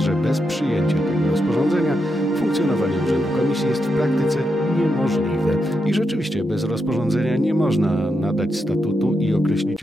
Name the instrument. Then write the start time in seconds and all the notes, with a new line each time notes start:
ambient pad
Already playing: D#3
0.06 G3 D4 F4 A#4
2.00 D3 G#3 C4 G4
3.96 D#3 F4
5.91 D#3 G#3 C4 F4 C5
7.86 G3 D4 A#4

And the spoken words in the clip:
że bez przyjęcia tego rozporządzenia funkcjonowanie Urzędu Komisji jest w praktyce niemożliwe. I rzeczywiście bez rozporządzenia nie można nadać statutu i określić